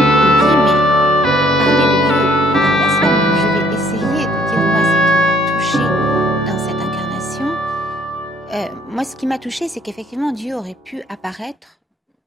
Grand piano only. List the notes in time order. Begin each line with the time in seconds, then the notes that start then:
0.00 D2
0.41 F#3 A3 D4
1.24 F#1
1.65 F#3 A3 D4
2.55 G1
3.02 E3 G3 E4
4.02 A1
4.56 E3 G3 E4
5.74 D2
5.82 A2
5.90 F#3
5.98 A3
6.06 D4
6.15 F#4